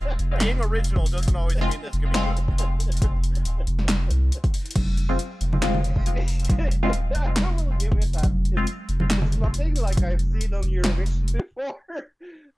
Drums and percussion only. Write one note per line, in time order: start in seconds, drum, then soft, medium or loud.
0.19 closed hi-hat medium
0.41 snare loud
0.41 clap medium
0.41 closed hi-hat medium
0.63 closed hi-hat medium
0.84 closed hi-hat medium
0.96 kick loud
1.06 open hi-hat loud
1.18 closed hi-hat medium
1.23 closed hi-hat medium
1.28 kick loud
1.28 closed hi-hat medium
1.50 closed hi-hat medium
1.71 closed hi-hat medium
1.93 closed hi-hat medium
2.15 snare loud
2.15 clap medium
2.15 closed hi-hat medium
2.37 closed hi-hat medium
2.48 kick medium
2.58 closed hi-hat medium
2.80 open hi-hat loud
2.92 closed hi-hat medium
2.97 closed hi-hat medium
3.02 kick loud
3.02 closed hi-hat medium
3.24 closed hi-hat medium
3.35 closed hi-hat soft
3.45 closed hi-hat medium
3.67 closed hi-hat medium
3.79 snare soft
3.89 snare loud
3.89 clap medium
3.89 closed hi-hat medium
4.11 closed hi-hat medium
4.32 closed hi-hat medium
4.44 kick loud
4.44 closed hi-hat soft
4.54 open hi-hat loud
4.66 closed hi-hat medium
4.71 closed hi-hat medium
4.76 kick loud
4.76 closed hi-hat medium
4.76 crash medium
4.76 high conga medium
4.97 closed hi-hat medium
5.19 closed hi-hat medium
5.41 closed hi-hat medium
5.53 high conga medium
5.53 low conga medium
5.63 snare loud
5.63 clap medium
5.63 closed hi-hat medium
5.74 low conga loud
5.84 closed hi-hat medium
5.96 kick medium
6.06 closed hi-hat medium
6.28 open hi-hat medium
6.40 closed hi-hat medium
6.45 closed hi-hat medium
6.49 kick loud
6.49 closed hi-hat medium
6.49 high conga medium
6.71 closed hi-hat medium
6.93 closed hi-hat medium
7.15 closed hi-hat medium
7.36 snare loud
7.36 clap medium
7.36 closed hi-hat medium
7.58 closed hi-hat medium
7.80 closed hi-hat medium
7.92 kick loud
8.02 open hi-hat medium
8.13 closed hi-hat medium
8.18 closed hi-hat medium
8.23 kick loud
8.23 closed hi-hat medium
8.23 high conga medium
8.45 closed hi-hat medium
8.67 closed hi-hat medium
8.89 closed hi-hat medium
9.00 high conga medium
9.00 low conga medium
9.10 snare loud
9.10 clap medium
9.10 closed hi-hat medium
9.22 low conga medium
9.32 closed hi-hat medium
9.44 kick medium
9.54 closed hi-hat medium
9.76 open hi-hat medium
9.87 closed hi-hat soft
9.92 closed hi-hat medium
9.97 kick loud
9.97 closed hi-hat medium
9.97 high conga medium
10.19 closed hi-hat medium
10.41 closed hi-hat medium
10.63 closed hi-hat medium
10.84 snare loud
10.84 clap medium
10.84 closed hi-hat medium
11.06 closed hi-hat soft
11.28 closed hi-hat medium